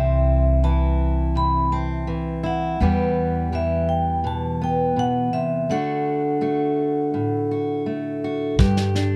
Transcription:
0, 0, Header, 1, 5, 480
1, 0, Start_track
1, 0, Tempo, 722892
1, 1863, Time_signature, 4, 2, 24, 8
1, 6082, End_track
2, 0, Start_track
2, 0, Title_t, "Vibraphone"
2, 0, Program_c, 0, 11
2, 0, Note_on_c, 0, 76, 67
2, 392, Note_off_c, 0, 76, 0
2, 425, Note_on_c, 0, 81, 76
2, 877, Note_off_c, 0, 81, 0
2, 910, Note_on_c, 0, 83, 83
2, 1129, Note_off_c, 0, 83, 0
2, 1144, Note_on_c, 0, 81, 61
2, 1366, Note_off_c, 0, 81, 0
2, 1636, Note_on_c, 0, 78, 67
2, 2358, Note_on_c, 0, 76, 68
2, 2371, Note_off_c, 0, 78, 0
2, 2582, Note_on_c, 0, 79, 72
2, 2598, Note_off_c, 0, 76, 0
2, 2806, Note_off_c, 0, 79, 0
2, 2834, Note_on_c, 0, 81, 82
2, 3076, Note_off_c, 0, 81, 0
2, 3079, Note_on_c, 0, 79, 69
2, 3316, Note_on_c, 0, 78, 81
2, 3318, Note_off_c, 0, 79, 0
2, 3540, Note_on_c, 0, 76, 65
2, 3557, Note_off_c, 0, 78, 0
2, 3789, Note_off_c, 0, 76, 0
2, 3790, Note_on_c, 0, 78, 69
2, 5201, Note_off_c, 0, 78, 0
2, 6082, End_track
3, 0, Start_track
3, 0, Title_t, "Steel-string acoustic guitar"
3, 0, Program_c, 1, 25
3, 0, Note_on_c, 1, 48, 58
3, 0, Note_on_c, 1, 52, 46
3, 0, Note_on_c, 1, 60, 47
3, 0, Note_on_c, 1, 64, 50
3, 419, Note_off_c, 1, 52, 0
3, 421, Note_on_c, 1, 52, 48
3, 423, Note_off_c, 1, 48, 0
3, 423, Note_off_c, 1, 64, 0
3, 426, Note_on_c, 1, 64, 50
3, 898, Note_on_c, 1, 48, 53
3, 1135, Note_off_c, 1, 60, 0
3, 1143, Note_on_c, 1, 60, 46
3, 1368, Note_off_c, 1, 52, 0
3, 1376, Note_on_c, 1, 52, 50
3, 1380, Note_off_c, 1, 48, 0
3, 1608, Note_off_c, 1, 64, 0
3, 1616, Note_on_c, 1, 64, 56
3, 1831, Note_off_c, 1, 52, 0
3, 1834, Note_off_c, 1, 60, 0
3, 1859, Note_off_c, 1, 64, 0
3, 1861, Note_on_c, 1, 40, 59
3, 1866, Note_on_c, 1, 52, 52
3, 1869, Note_on_c, 1, 55, 50
3, 1872, Note_on_c, 1, 59, 52
3, 1877, Note_on_c, 1, 67, 54
3, 2332, Note_off_c, 1, 52, 0
3, 2336, Note_off_c, 1, 67, 0
3, 2340, Note_on_c, 1, 52, 52
3, 2344, Note_on_c, 1, 67, 54
3, 2815, Note_on_c, 1, 47, 52
3, 3056, Note_off_c, 1, 59, 0
3, 3064, Note_on_c, 1, 59, 48
3, 3288, Note_off_c, 1, 47, 0
3, 3296, Note_on_c, 1, 47, 50
3, 3539, Note_off_c, 1, 47, 0
3, 3542, Note_on_c, 1, 48, 52
3, 3754, Note_off_c, 1, 52, 0
3, 3756, Note_off_c, 1, 67, 0
3, 3781, Note_on_c, 1, 50, 60
3, 3783, Note_off_c, 1, 48, 0
3, 3784, Note_off_c, 1, 40, 0
3, 3784, Note_off_c, 1, 59, 0
3, 3786, Note_off_c, 1, 55, 0
3, 3789, Note_on_c, 1, 57, 48
3, 3792, Note_on_c, 1, 62, 52
3, 3796, Note_on_c, 1, 66, 58
3, 4249, Note_off_c, 1, 57, 0
3, 4253, Note_off_c, 1, 66, 0
3, 4257, Note_on_c, 1, 57, 49
3, 4261, Note_on_c, 1, 66, 48
3, 4739, Note_on_c, 1, 45, 52
3, 4981, Note_off_c, 1, 66, 0
3, 4989, Note_on_c, 1, 66, 49
3, 5212, Note_off_c, 1, 57, 0
3, 5220, Note_on_c, 1, 57, 46
3, 5465, Note_off_c, 1, 66, 0
3, 5473, Note_on_c, 1, 66, 51
3, 5673, Note_off_c, 1, 57, 0
3, 5679, Note_off_c, 1, 62, 0
3, 5680, Note_off_c, 1, 66, 0
3, 5701, Note_off_c, 1, 45, 0
3, 5701, Note_on_c, 1, 43, 71
3, 5705, Note_on_c, 1, 67, 67
3, 5946, Note_on_c, 1, 62, 54
3, 6082, Note_off_c, 1, 43, 0
3, 6082, Note_off_c, 1, 50, 0
3, 6082, Note_off_c, 1, 62, 0
3, 6082, Note_off_c, 1, 67, 0
3, 6082, End_track
4, 0, Start_track
4, 0, Title_t, "Upright bass"
4, 0, Program_c, 2, 32
4, 0, Note_on_c, 2, 36, 62
4, 1834, Note_off_c, 2, 36, 0
4, 1864, Note_on_c, 2, 40, 65
4, 3758, Note_off_c, 2, 40, 0
4, 5705, Note_on_c, 2, 43, 73
4, 6082, Note_off_c, 2, 43, 0
4, 6082, End_track
5, 0, Start_track
5, 0, Title_t, "Drums"
5, 5703, Note_on_c, 9, 36, 82
5, 5705, Note_on_c, 9, 38, 27
5, 5769, Note_off_c, 9, 36, 0
5, 5772, Note_off_c, 9, 38, 0
5, 5821, Note_on_c, 9, 38, 27
5, 5887, Note_off_c, 9, 38, 0
5, 5943, Note_on_c, 9, 38, 25
5, 6010, Note_off_c, 9, 38, 0
5, 6082, End_track
0, 0, End_of_file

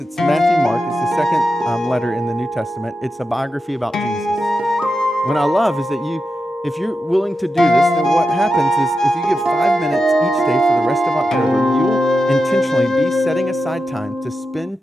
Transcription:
0, 0, Header, 1, 4, 480
1, 0, Start_track
1, 0, Tempo, 946372
1, 94, Time_signature, 4, 2, 24, 8
1, 1533, Tempo, 913242
1, 3933, Tempo, 933126
1, 5853, Tempo, 946372
1, 6813, Tempo, 995025
1, 7538, End_track
2, 0, Start_track
2, 0, Title_t, "Dizi"
2, 0, Program_c, 0, 73
2, 89, Note_on_c, 0, 77, 68
2, 334, Note_on_c, 0, 80, 68
2, 342, Note_off_c, 0, 77, 0
2, 456, Note_off_c, 0, 80, 0
2, 459, Note_on_c, 0, 80, 71
2, 570, Note_on_c, 0, 82, 85
2, 577, Note_off_c, 0, 80, 0
2, 820, Note_on_c, 0, 80, 70
2, 828, Note_off_c, 0, 82, 0
2, 1058, Note_off_c, 0, 80, 0
2, 2009, Note_on_c, 0, 80, 72
2, 2235, Note_off_c, 0, 80, 0
2, 2259, Note_on_c, 0, 82, 73
2, 2369, Note_off_c, 0, 82, 0
2, 2373, Note_on_c, 0, 82, 72
2, 2463, Note_on_c, 0, 87, 63
2, 2471, Note_off_c, 0, 82, 0
2, 2499, Note_on_c, 0, 84, 83
2, 2507, Note_off_c, 0, 87, 0
2, 2694, Note_off_c, 0, 84, 0
2, 2694, Note_on_c, 0, 84, 53
2, 2736, Note_on_c, 0, 82, 69
2, 2744, Note_off_c, 0, 84, 0
2, 2976, Note_off_c, 0, 82, 0
2, 3921, Note_on_c, 0, 77, 97
2, 4148, Note_off_c, 0, 77, 0
2, 4162, Note_on_c, 0, 80, 86
2, 4277, Note_off_c, 0, 80, 0
2, 4290, Note_on_c, 0, 80, 83
2, 4408, Note_on_c, 0, 82, 99
2, 4416, Note_off_c, 0, 80, 0
2, 4637, Note_off_c, 0, 82, 0
2, 4640, Note_on_c, 0, 80, 90
2, 4757, Note_off_c, 0, 80, 0
2, 4768, Note_on_c, 0, 80, 72
2, 4882, Note_off_c, 0, 80, 0
2, 4892, Note_on_c, 0, 77, 86
2, 5133, Note_on_c, 0, 75, 79
2, 5140, Note_off_c, 0, 77, 0
2, 5376, Note_on_c, 0, 77, 80
2, 5383, Note_off_c, 0, 75, 0
2, 5614, Note_off_c, 0, 77, 0
2, 5626, Note_on_c, 0, 77, 72
2, 5862, Note_on_c, 0, 72, 69
2, 5870, Note_off_c, 0, 77, 0
2, 5883, Note_on_c, 0, 70, 57
2, 5891, Note_off_c, 0, 72, 0
2, 5922, Note_on_c, 0, 72, 80
2, 5929, Note_off_c, 0, 70, 0
2, 7292, Note_off_c, 0, 72, 0
2, 7538, End_track
3, 0, Start_track
3, 0, Title_t, "Hammered dulcimer"
3, 0, Program_c, 1, 15
3, 0, Note_on_c, 1, 60, 57
3, 0, Note_on_c, 1, 63, 55
3, 64, Note_off_c, 1, 60, 0
3, 102, Note_on_c, 1, 65, 50
3, 331, Note_on_c, 1, 68, 54
3, 455, Note_off_c, 1, 68, 0
3, 457, Note_on_c, 1, 68, 55
3, 470, Note_off_c, 1, 63, 0
3, 564, Note_on_c, 1, 70, 68
3, 810, Note_off_c, 1, 68, 0
3, 812, Note_on_c, 1, 68, 56
3, 1819, Note_off_c, 1, 65, 0
3, 2012, Note_off_c, 1, 68, 0
3, 2014, Note_on_c, 1, 68, 58
3, 2018, Note_off_c, 1, 70, 0
3, 2244, Note_on_c, 1, 70, 55
3, 2355, Note_off_c, 1, 70, 0
3, 2358, Note_on_c, 1, 70, 62
3, 2478, Note_on_c, 1, 72, 73
3, 2717, Note_off_c, 1, 70, 0
3, 2720, Note_on_c, 1, 70, 56
3, 3612, Note_off_c, 1, 68, 0
3, 3865, Note_off_c, 1, 72, 0
3, 3933, Note_on_c, 1, 65, 67
3, 4170, Note_on_c, 1, 68, 65
3, 4202, Note_off_c, 1, 70, 0
3, 4289, Note_off_c, 1, 68, 0
3, 4291, Note_on_c, 1, 68, 63
3, 4421, Note_on_c, 1, 70, 79
3, 4777, Note_off_c, 1, 68, 0
3, 4779, Note_on_c, 1, 68, 70
3, 4847, Note_off_c, 1, 68, 0
3, 4849, Note_on_c, 1, 68, 53
3, 4891, Note_off_c, 1, 65, 0
3, 4893, Note_on_c, 1, 65, 73
3, 5136, Note_on_c, 1, 63, 66
3, 5367, Note_off_c, 1, 65, 0
3, 5369, Note_on_c, 1, 65, 66
3, 5569, Note_off_c, 1, 68, 0
3, 5571, Note_on_c, 1, 68, 44
3, 5607, Note_off_c, 1, 65, 0
3, 5609, Note_on_c, 1, 65, 61
3, 5858, Note_on_c, 1, 60, 58
3, 5878, Note_off_c, 1, 70, 0
3, 5924, Note_off_c, 1, 60, 0
3, 5926, Note_on_c, 1, 60, 55
3, 6970, Note_off_c, 1, 63, 0
3, 7102, Note_off_c, 1, 68, 0
3, 7294, Note_off_c, 1, 65, 0
3, 7538, Note_off_c, 1, 60, 0
3, 7538, End_track
4, 0, Start_track
4, 0, Title_t, "Guzheng"
4, 0, Program_c, 2, 107
4, 90, Note_on_c, 2, 53, 44
4, 1532, Note_off_c, 2, 53, 0
4, 2013, Note_on_c, 2, 56, 50
4, 3452, Note_off_c, 2, 56, 0
4, 3926, Note_on_c, 2, 53, 47
4, 5369, Note_off_c, 2, 53, 0
4, 5848, Note_on_c, 2, 48, 47
4, 7290, Note_off_c, 2, 48, 0
4, 7538, End_track
0, 0, End_of_file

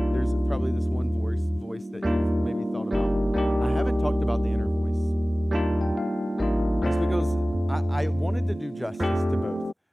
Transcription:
0, 0, Header, 1, 3, 480
1, 0, Start_track
1, 0, Tempo, 869565
1, 1848, Time_signature, 4, 2, 24, 8
1, 5371, End_track
2, 0, Start_track
2, 0, Title_t, "Tine electric piano"
2, 0, Program_c, 0, 4
2, 0, Note_on_c, 0, 55, 76
2, 0, Note_on_c, 0, 58, 69
2, 0, Note_on_c, 0, 62, 73
2, 0, Note_on_c, 0, 63, 70
2, 0, Note_on_c, 0, 65, 94
2, 35, Control_c, 0, 64, 127
2, 592, Note_off_c, 0, 55, 0
2, 595, Note_off_c, 0, 58, 0
2, 598, Note_off_c, 0, 62, 0
2, 601, Note_off_c, 0, 63, 0
2, 604, Note_off_c, 0, 65, 0
2, 1119, Note_on_c, 0, 55, 86
2, 1125, Note_on_c, 0, 58, 81
2, 1131, Note_on_c, 0, 62, 71
2, 1136, Note_on_c, 0, 63, 76
2, 1141, Note_on_c, 0, 65, 88
2, 1472, Note_off_c, 0, 55, 0
2, 1475, Note_off_c, 0, 58, 0
2, 1478, Note_off_c, 0, 62, 0
2, 1480, Note_off_c, 0, 63, 0
2, 1483, Note_off_c, 0, 65, 0
2, 1605, Note_on_c, 0, 55, 75
2, 1612, Note_on_c, 0, 58, 72
2, 1616, Note_on_c, 0, 62, 66
2, 1623, Note_on_c, 0, 63, 67
2, 1627, Note_on_c, 0, 67, 85
2, 1792, Note_off_c, 0, 55, 0
2, 1795, Note_off_c, 0, 58, 0
2, 1797, Note_off_c, 0, 62, 0
2, 1801, Note_off_c, 0, 63, 0
2, 1803, Note_off_c, 0, 67, 0
2, 1843, Note_on_c, 0, 55, 83
2, 1849, Note_on_c, 0, 58, 69
2, 1855, Note_on_c, 0, 62, 73
2, 1861, Note_on_c, 0, 63, 68
2, 1866, Note_on_c, 0, 67, 93
2, 2514, Note_off_c, 0, 55, 0
2, 2517, Note_off_c, 0, 58, 0
2, 2520, Note_off_c, 0, 62, 0
2, 2523, Note_off_c, 0, 63, 0
2, 2526, Note_off_c, 0, 67, 0
2, 3041, Note_on_c, 0, 55, 90
2, 3046, Note_on_c, 0, 58, 74
2, 3052, Note_on_c, 0, 81, 67
2, 3054, Note_on_c, 0, 62, 74
2, 3059, Note_on_c, 0, 63, 76
2, 3063, Note_on_c, 0, 65, 96
2, 3196, Note_off_c, 0, 81, 0
2, 3208, Note_on_c, 0, 79, 56
2, 3284, Note_off_c, 0, 79, 0
2, 3298, Note_on_c, 0, 77, 70
2, 3393, Note_off_c, 0, 55, 0
2, 3396, Note_off_c, 0, 58, 0
2, 3399, Note_off_c, 0, 62, 0
2, 3402, Note_off_c, 0, 63, 0
2, 3404, Note_off_c, 0, 65, 0
2, 3516, Note_off_c, 0, 77, 0
2, 3523, Note_on_c, 0, 55, 71
2, 3529, Note_on_c, 0, 58, 68
2, 3533, Note_on_c, 0, 75, 67
2, 3534, Note_on_c, 0, 62, 69
2, 3539, Note_on_c, 0, 63, 68
2, 3546, Note_on_c, 0, 65, 80
2, 3711, Note_off_c, 0, 55, 0
2, 3714, Note_off_c, 0, 58, 0
2, 3716, Note_off_c, 0, 62, 0
2, 3719, Note_off_c, 0, 63, 0
2, 3722, Note_off_c, 0, 65, 0
2, 3754, Note_off_c, 0, 75, 0
2, 3764, Note_on_c, 0, 53, 84
2, 3770, Note_on_c, 0, 57, 83
2, 3775, Control_c, 0, 64, 0
2, 3775, Note_on_c, 0, 60, 79
2, 3781, Note_on_c, 0, 62, 81
2, 3787, Note_on_c, 0, 65, 90
2, 3885, Control_c, 0, 64, 127
2, 4435, Note_off_c, 0, 53, 0
2, 4438, Note_off_c, 0, 57, 0
2, 4441, Note_off_c, 0, 60, 0
2, 4443, Note_off_c, 0, 62, 0
2, 4446, Note_off_c, 0, 65, 0
2, 4965, Note_on_c, 0, 53, 88
2, 4971, Note_on_c, 0, 57, 79
2, 4976, Note_on_c, 0, 60, 78
2, 4981, Note_on_c, 0, 62, 77
2, 4987, Note_on_c, 0, 67, 104
2, 5217, Note_off_c, 0, 67, 0
2, 5315, Note_off_c, 0, 53, 0
2, 5318, Note_off_c, 0, 57, 0
2, 5321, Note_off_c, 0, 60, 0
2, 5323, Note_off_c, 0, 62, 0
2, 5371, End_track
3, 0, Start_track
3, 0, Title_t, "Sub bass"
3, 0, Program_c, 1, 38
3, 0, Note_on_c, 1, 36, 106
3, 302, Note_off_c, 1, 36, 0
3, 325, Note_on_c, 1, 39, 74
3, 866, Note_off_c, 1, 39, 0
3, 1128, Note_on_c, 1, 39, 95
3, 1347, Note_off_c, 1, 39, 0
3, 1612, Note_on_c, 1, 31, 97
3, 1829, Note_off_c, 1, 31, 0
3, 1850, Note_on_c, 1, 36, 96
3, 2547, Note_off_c, 1, 36, 0
3, 2570, Note_on_c, 1, 39, 88
3, 3267, Note_off_c, 1, 39, 0
3, 3529, Note_on_c, 1, 33, 106
3, 3748, Note_off_c, 1, 33, 0
3, 3767, Note_on_c, 1, 38, 96
3, 4142, Note_off_c, 1, 38, 0
3, 4163, Note_on_c, 1, 41, 93
3, 4705, Note_off_c, 1, 41, 0
3, 4969, Note_on_c, 1, 41, 92
3, 5187, Note_off_c, 1, 41, 0
3, 5371, End_track
0, 0, End_of_file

